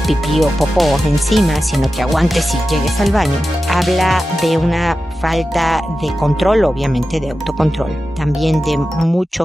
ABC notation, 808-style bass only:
X:1
M:4/4
L:1/16
Q:1/4=159
K:Bbdor
V:1 name="808-style bass" clef=bass
A,,,8- A,,,2 A,,,4 A,,,2 | B,,,8 B,,,6 B,,,2 | E,,8- E,,3 E,, z4 | B,,,16 |
A,,,16 | B,,,16 |]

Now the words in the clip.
pipí o popó encima, sino que aguantes y llegues al baño, habla de una falta de control, obviamente de autocontrol, también de mucho